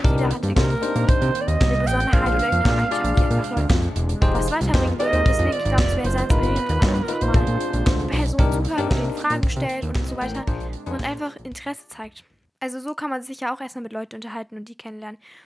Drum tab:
HH |xxxx-xxxxxxx-xxx|xxxx-xxxxxxx-xxx|xxxx-xxxxxxx-xxx|xxxx-xxxxxxx-xox|
CP |----x-------x---|----x-------x---|----x-------x---|----x-------x---|
SD |----o-------o---|----o-------o---|----o-------o---|----o-------o---|
T1 |----------------|----------------|----------------|----------------|
T2 |----------------|----------------|----------------|----------------|
FT |----------------|----------------|----------------|----------------|
BD |o---o---o---o---|o---o---o---o---|o---o---o---o---|o---o---o---o---|

HH |xxxx-xxxxxxx-xxx|xxxx-xxxxxxx----|
CP |----x-------x---|----x-----------|
SD |----o-------o---|----o-----------|
T1 |----------------|------------o---|
T2 |----------------|--------------o-|
FT |----------------|---------------o|
BD |o---o---o---o---|o---o---o---o---|